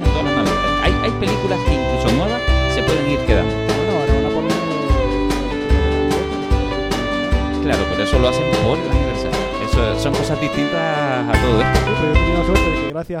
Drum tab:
CC |----------------|----------------|----------------|----------------|
HH |----p-------p---|----p-------p---|----p-------p---|----p-------p---|
SD |o-o-o-ooo-o-o-oo|o-o-o-ooo-o-o-oo|o-o-o-ooo-o-o-oo|o-o-o-ooo-o-o-oo|
BD |o-------o-------|o-------o-------|o-------o-------|o-------o-------|

CC |----------------|----------------|----------------|x---------------|
HH |----p-------p---|----p-------p---|----p-----------|----p-------p---|
SD |o-o-o-ooo-o-o-oo|o-o-o-ooo-o-o-oo|o-o-o-oo--------|o-ooo-o-ooooo-o-|
BD |o-------o-------|o-------o-------|o---------------|o---o---o---o---|